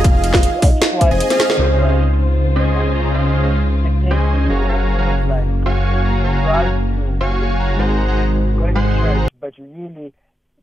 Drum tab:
HH |x-x-x-o-x-x-xxx-|----------------|----------------|----------------|
SD |---o----o----ooo|----------------|----------------|----------------|
BD |o--o--o---o-----|----------------|----------------|----------------|

HH |----------------|----------------|
SD |----------------|----------------|
BD |----------------|----------------|